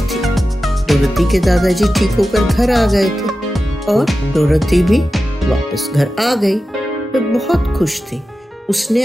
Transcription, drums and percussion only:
0.11 open hi-hat medium
0.11 shaker medium
0.23 shaker medium
0.37 kick loud
0.37 closed hi-hat medium
0.37 shaker medium
0.50 shaker soft
0.63 open hi-hat medium
0.63 shaker medium
0.77 shaker medium
0.89 kick loud
0.89 snare medium
0.89 clap loud
0.89 closed hi-hat medium
0.89 shaker medium
1.03 shaker medium
1.17 open hi-hat medium
1.17 shaker medium
1.30 shaker medium
1.43 kick loud
1.43 closed hi-hat medium
1.43 shaker medium
1.56 shaker medium
1.70 open hi-hat medium
1.70 shaker medium
1.83 shaker medium
1.95 kick loud
1.95 snare loud
1.95 clap loud
1.95 closed hi-hat medium
1.95 shaker medium
2.09 shaker medium
2.23 open hi-hat medium
2.23 shaker medium
2.36 shaker medium
2.49 kick loud
2.49 closed hi-hat medium
2.49 shaker medium
2.63 shaker medium
2.76 open hi-hat medium
2.76 shaker medium
2.89 shaker medium
3.55 kick loud
3.55 closed hi-hat medium
3.82 closed hi-hat medium
4.08 kick loud
4.08 snare medium
4.08 clap loud
4.08 closed hi-hat medium
4.35 closed hi-hat medium
4.62 kick loud
4.62 closed hi-hat medium
4.88 closed hi-hat medium
5.14 kick loud
5.14 snare medium
5.14 clap loud
5.14 closed hi-hat medium
5.42 closed hi-hat soft
7.54 kick loud
7.54 crash medium

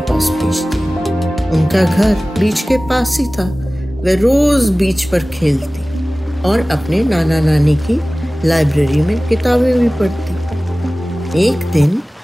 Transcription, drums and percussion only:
0.07 kick loud
0.07 closed hi-hat medium
0.24 closed hi-hat soft
0.40 closed hi-hat medium
0.57 closed hi-hat medium
0.73 kick loud
0.73 snare loud
0.73 clap loud
0.73 closed hi-hat medium
1.05 closed hi-hat medium
1.22 closed hi-hat medium
1.38 kick loud
1.38 snare medium
1.38 closed hi-hat medium
1.54 snare medium
1.54 closed hi-hat soft
1.71 snare medium
1.71 closed hi-hat medium
1.87 snare medium
1.87 closed hi-hat medium
2.03 kick loud
2.03 snare medium
2.03 clap loud
2.03 closed hi-hat medium
2.20 closed hi-hat soft
2.36 snare loud
2.36 closed hi-hat medium
2.52 snare medium
2.52 closed hi-hat medium
2.68 crash medium

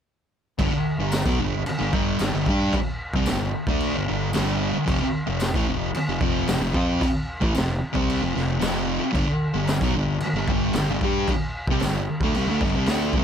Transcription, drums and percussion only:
0.59 kick loud
0.59 crash medium
1.12 snare loud
1.12 tambourine loud
1.12 crash medium
1.26 kick loud
1.66 crash medium
1.93 kick loud
2.19 snare loud
2.19 tambourine medium
2.19 crash medium
2.46 kick loud
2.73 kick loud
2.73 crash medium
3.14 kick loud
3.26 snare loud
3.26 tambourine loud
3.26 crash medium
3.67 kick loud
3.80 crash medium
4.33 snare loud
4.33 tambourine loud
4.33 crash medium
4.88 kick loud
4.88 crash medium
5.40 snare loud
5.40 tambourine loud
5.40 crash medium
5.54 kick loud
5.95 crash medium
6.21 kick loud
6.48 snare loud
6.48 tambourine loud
6.48 crash medium
6.74 kick loud
7.01 kick loud
7.01 crash medium
7.42 kick loud
7.55 snare loud
7.55 tambourine loud
7.55 crash medium
7.95 kick loud
8.10 crash medium
8.37 snare soft
8.61 snare loud
8.61 tambourine loud
8.61 crash medium
9.15 kick loud
9.15 crash medium
9.67 snare loud
9.67 tambourine loud
9.67 crash medium
9.81 kick loud
10.20 crash medium
10.48 kick loud
10.73 snare loud
10.73 tambourine loud
10.73 crash medium
11.01 kick loud
11.28 kick loud
11.28 crash medium
11.67 kick loud
11.80 snare loud
11.80 tambourine medium
11.80 crash medium
12.21 kick loud
12.35 crash medium
12.61 kick loud
12.61 snare soft
12.86 snare loud
12.86 tambourine medium
12.86 crash medium
13.13 kick loud

